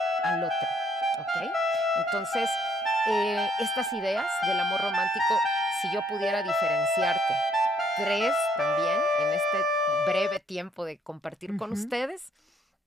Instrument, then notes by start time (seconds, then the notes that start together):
bandoneon
Already playing: E5
0.23 G#5
0.50 G5
1.02 G5
1.28 F5
1.54 E5
2.07 F5
2.33 G5
2.86 A5
3.11 A#5
3.37 G5
4.16 F5
4.42 G5
4.94 A5
5.19 A#5
5.45 G5
6.22 D5
6.48 E5
7.02 G5
7.53 A5
7.79 F5
8.20 E5
8.59 D5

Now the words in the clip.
al otro. ¿Ok? Entonces, eh, estas ideas del amor romántico, si yo pudiera diferenciarte tres también en este breve tiempo de compartir con ustedes.